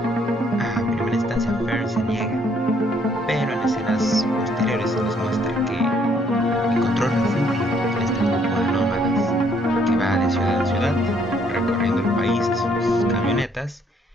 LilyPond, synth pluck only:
\new Staff \with { instrumentName = "Synth pluck" } { \time 4/4 \key f \phrygian \tempo 4 = 125 bes16 bes16 bes16 c'16 aes16 f'16 bes16 bes16 f'16 bes16 bes'16 bes16 aes16 f'16 des'16 f'16 | a16 a16 a16 c'16 a16 f'16 a16 a16 f'16 a16 a'16 a16 a16 f'16 c'16 f'16 | a16 a16 a16 c'16 a16 f'16 a16 a16 f'16 a16 a'16 a16 a16 f'16 c'16 f'16 | bes16 bes16 bes16 c'16 aes16 f'16 bes16 bes16 f'16 bes16 bes'16 bes16 aes16 f'16 des'16 f'16 |
bes16 bes16 bes16 c'16 aes16 f'16 bes16 bes16 f'16 bes16 bes'16 bes16 aes16 f'16 des'16 f'16 | bes16 bes16 bes16 c'16 aes16 f'16 bes16 bes16 f'16 bes16 bes'16 bes16 aes16 f'16 des'16 f'16 | bes16 bes16 bes16 c'16 aes16 f'16 bes16 bes16 f'16 bes16 bes'16 bes16 aes16 f'16 des'16 f'16 | }